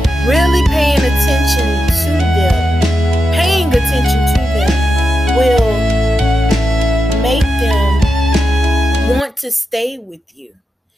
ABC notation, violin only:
X:1
M:6/8
L:1/8
Q:3/8=65
K:C#m
V:1 name="Violin"
g b a g3 | e f2 e2 z | g f e g2 f | e2 f e2 z |
g b a g3 |]